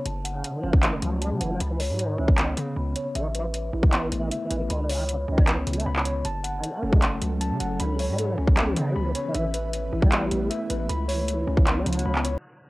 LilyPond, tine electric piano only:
\new Staff \with { instrumentName = "Tine electric piano" } { \time 4/4 \key cis \minor \tempo 4 = 155 a''8 fis''4 cis'8 a8 fis8 a''8 fis''8 | b''8 cis''4 cis'8 b8 cis8 b''8 cis''8 | e''8 b'4 e'8 b8 a8 e''8 b'8 | b''8 cis''4 cis'8 b8 cis8 b''8 cis''8 |
a''8 fis''4 cis'8 a8 fis8 a''8 fis''8 | b''8 cis''4 cis'8 b8 cis8 b''8 cis''8 | e''8 b'4 e'8 b8 a8 e''8 b'8 | b''8 cis''4 cis'8 b8 cis8 b''8 cis''8 | }